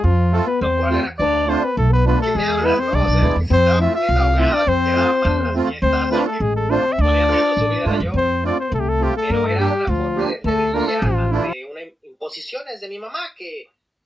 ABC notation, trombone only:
X:1
M:2/4
L:1/16
Q:1/4=104
K:none
V:1 name="Trombone"
F,2 A, B, C3 z | D2 C2 A, B, B, A, | ^G,2 B, C D3 z | C2 E F3 E D |
C4 D2 z2 | C3 A, ^G,2 C2 | D6 z2 | C2 D C A,3 A, |
_B, A, G,2 F,3 z | A,2 _B, A, F,2 E, F, |]